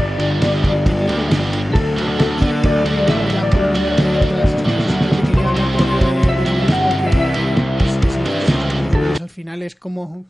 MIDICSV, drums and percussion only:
0, 0, Header, 1, 2, 480
1, 0, Start_track
1, 0, Tempo, 447761
1, 1882, Time_signature, 4, 2, 24, 8
1, 9843, End_track
2, 0, Start_track
2, 0, Title_t, "Drums"
2, 209, Note_on_c, 9, 51, 74
2, 316, Note_off_c, 9, 51, 0
2, 447, Note_on_c, 9, 51, 93
2, 454, Note_on_c, 9, 38, 105
2, 554, Note_off_c, 9, 51, 0
2, 561, Note_off_c, 9, 38, 0
2, 686, Note_on_c, 9, 36, 90
2, 688, Note_on_c, 9, 51, 83
2, 793, Note_off_c, 9, 36, 0
2, 796, Note_off_c, 9, 51, 0
2, 924, Note_on_c, 9, 36, 116
2, 925, Note_on_c, 9, 51, 100
2, 1031, Note_off_c, 9, 36, 0
2, 1032, Note_off_c, 9, 51, 0
2, 1171, Note_on_c, 9, 51, 78
2, 1278, Note_off_c, 9, 51, 0
2, 1408, Note_on_c, 9, 51, 101
2, 1415, Note_on_c, 9, 38, 116
2, 1515, Note_off_c, 9, 51, 0
2, 1522, Note_off_c, 9, 38, 0
2, 1642, Note_on_c, 9, 51, 79
2, 1749, Note_off_c, 9, 51, 0
2, 1878, Note_on_c, 9, 36, 110
2, 1881, Note_on_c, 9, 51, 100
2, 1985, Note_off_c, 9, 36, 0
2, 1988, Note_off_c, 9, 51, 0
2, 2126, Note_on_c, 9, 51, 78
2, 2233, Note_off_c, 9, 51, 0
2, 2354, Note_on_c, 9, 51, 88
2, 2360, Note_on_c, 9, 38, 106
2, 2461, Note_off_c, 9, 51, 0
2, 2467, Note_off_c, 9, 38, 0
2, 2593, Note_on_c, 9, 36, 89
2, 2595, Note_on_c, 9, 51, 85
2, 2700, Note_off_c, 9, 36, 0
2, 2703, Note_off_c, 9, 51, 0
2, 2826, Note_on_c, 9, 51, 92
2, 2831, Note_on_c, 9, 36, 104
2, 2933, Note_off_c, 9, 51, 0
2, 2938, Note_off_c, 9, 36, 0
2, 3065, Note_on_c, 9, 51, 73
2, 3172, Note_off_c, 9, 51, 0
2, 3299, Note_on_c, 9, 51, 98
2, 3306, Note_on_c, 9, 38, 114
2, 3406, Note_off_c, 9, 51, 0
2, 3413, Note_off_c, 9, 38, 0
2, 3537, Note_on_c, 9, 51, 73
2, 3645, Note_off_c, 9, 51, 0
2, 3770, Note_on_c, 9, 51, 88
2, 3785, Note_on_c, 9, 36, 105
2, 3877, Note_off_c, 9, 51, 0
2, 3893, Note_off_c, 9, 36, 0
2, 4022, Note_on_c, 9, 51, 76
2, 4129, Note_off_c, 9, 51, 0
2, 4261, Note_on_c, 9, 51, 90
2, 4268, Note_on_c, 9, 38, 115
2, 4369, Note_off_c, 9, 51, 0
2, 4375, Note_off_c, 9, 38, 0
2, 4407, Note_on_c, 9, 38, 37
2, 4514, Note_off_c, 9, 38, 0
2, 4515, Note_on_c, 9, 36, 85
2, 4522, Note_on_c, 9, 51, 74
2, 4623, Note_off_c, 9, 36, 0
2, 4629, Note_off_c, 9, 51, 0
2, 4760, Note_on_c, 9, 36, 107
2, 4763, Note_on_c, 9, 38, 60
2, 4867, Note_off_c, 9, 36, 0
2, 4871, Note_off_c, 9, 38, 0
2, 4897, Note_on_c, 9, 38, 54
2, 5004, Note_off_c, 9, 38, 0
2, 5010, Note_on_c, 9, 38, 75
2, 5117, Note_off_c, 9, 38, 0
2, 5132, Note_on_c, 9, 38, 67
2, 5239, Note_off_c, 9, 38, 0
2, 5249, Note_on_c, 9, 38, 86
2, 5356, Note_off_c, 9, 38, 0
2, 5368, Note_on_c, 9, 38, 83
2, 5475, Note_off_c, 9, 38, 0
2, 5485, Note_on_c, 9, 38, 104
2, 5592, Note_off_c, 9, 38, 0
2, 5609, Note_on_c, 9, 38, 90
2, 5716, Note_off_c, 9, 38, 0
2, 5719, Note_on_c, 9, 49, 84
2, 5721, Note_on_c, 9, 36, 99
2, 5826, Note_off_c, 9, 49, 0
2, 5828, Note_off_c, 9, 36, 0
2, 5850, Note_on_c, 9, 38, 30
2, 5957, Note_off_c, 9, 38, 0
2, 5965, Note_on_c, 9, 51, 75
2, 6073, Note_off_c, 9, 51, 0
2, 6203, Note_on_c, 9, 51, 103
2, 6209, Note_on_c, 9, 38, 103
2, 6310, Note_off_c, 9, 51, 0
2, 6316, Note_off_c, 9, 38, 0
2, 6444, Note_on_c, 9, 36, 84
2, 6445, Note_on_c, 9, 51, 81
2, 6551, Note_off_c, 9, 36, 0
2, 6552, Note_off_c, 9, 51, 0
2, 6680, Note_on_c, 9, 51, 98
2, 6684, Note_on_c, 9, 36, 111
2, 6787, Note_off_c, 9, 51, 0
2, 6791, Note_off_c, 9, 36, 0
2, 6923, Note_on_c, 9, 51, 74
2, 7031, Note_off_c, 9, 51, 0
2, 7161, Note_on_c, 9, 51, 93
2, 7168, Note_on_c, 9, 38, 112
2, 7268, Note_off_c, 9, 51, 0
2, 7275, Note_off_c, 9, 38, 0
2, 7405, Note_on_c, 9, 51, 75
2, 7512, Note_off_c, 9, 51, 0
2, 7634, Note_on_c, 9, 51, 93
2, 7644, Note_on_c, 9, 36, 108
2, 7741, Note_off_c, 9, 51, 0
2, 7751, Note_off_c, 9, 36, 0
2, 7871, Note_on_c, 9, 51, 71
2, 7979, Note_off_c, 9, 51, 0
2, 8111, Note_on_c, 9, 51, 90
2, 8118, Note_on_c, 9, 38, 111
2, 8218, Note_off_c, 9, 51, 0
2, 8225, Note_off_c, 9, 38, 0
2, 8357, Note_on_c, 9, 51, 75
2, 8366, Note_on_c, 9, 36, 86
2, 8465, Note_off_c, 9, 51, 0
2, 8473, Note_off_c, 9, 36, 0
2, 8601, Note_on_c, 9, 51, 89
2, 8610, Note_on_c, 9, 36, 109
2, 8708, Note_off_c, 9, 51, 0
2, 8717, Note_off_c, 9, 36, 0
2, 8852, Note_on_c, 9, 51, 74
2, 8959, Note_off_c, 9, 51, 0
2, 9086, Note_on_c, 9, 51, 96
2, 9093, Note_on_c, 9, 38, 116
2, 9193, Note_off_c, 9, 51, 0
2, 9200, Note_off_c, 9, 38, 0
2, 9326, Note_on_c, 9, 51, 76
2, 9433, Note_off_c, 9, 51, 0
2, 9568, Note_on_c, 9, 51, 96
2, 9573, Note_on_c, 9, 36, 116
2, 9676, Note_off_c, 9, 51, 0
2, 9680, Note_off_c, 9, 36, 0
2, 9843, End_track
0, 0, End_of_file